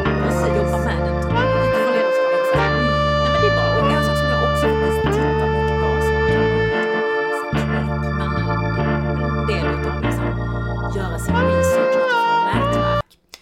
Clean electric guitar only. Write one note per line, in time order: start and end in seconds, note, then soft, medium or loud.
0.05 0.31 D3 medium
0.05 0.31 F3 medium
0.05 0.31 A3 medium
0.05 0.31 D4 medium
1.30 1.57 F3 soft
1.30 1.56 A3 soft
1.30 1.55 D4 soft
1.72 1.97 D3 medium
1.72 1.98 F3 medium
1.72 1.98 A3 medium
1.72 1.98 D4 medium
2.53 2.79 D3 medium
2.53 2.80 F3 medium
2.53 2.80 A3 medium
2.53 2.81 D4 medium
3.78 4.06 F3 soft
3.78 4.05 A3 soft
3.78 4.04 D4 medium
4.63 4.89 F3 soft
4.63 4.88 A3 soft
4.63 4.88 D4 soft
5.06 5.30 D3 medium
5.06 5.31 F3 medium
5.06 5.31 A3 medium
5.06 5.31 D4 medium
6.30 6.56 F3 soft
6.30 6.55 A3 soft
6.30 6.55 D4 soft
6.72 6.96 D3 medium
6.72 6.97 F3 medium
6.72 6.97 A3 medium
6.72 6.97 D4 medium
7.55 7.79 D3 medium
7.55 7.80 F3 medium
7.55 7.80 A3 medium
7.55 7.80 D4 medium
8.79 9.05 F3 soft
8.79 9.04 A3 medium
8.79 9.04 D4 medium
9.62 9.88 F3 soft
9.62 9.88 A3 soft
9.62 9.87 D4 medium
10.03 10.28 A#2 medium
10.03 10.29 F3 medium
10.03 10.29 G#3 medium
10.03 10.29 D4 medium
11.29 11.55 F3 soft
11.29 11.54 G#3 soft
11.29 11.54 D4 medium
11.70 11.95 A#2 medium
11.70 11.96 F3 medium
11.70 11.96 G#3 medium
11.70 11.97 D4 medium
12.54 12.79 A#2 medium
12.54 12.79 F3 medium
12.54 12.80 G#3 medium
12.54 12.80 D4 medium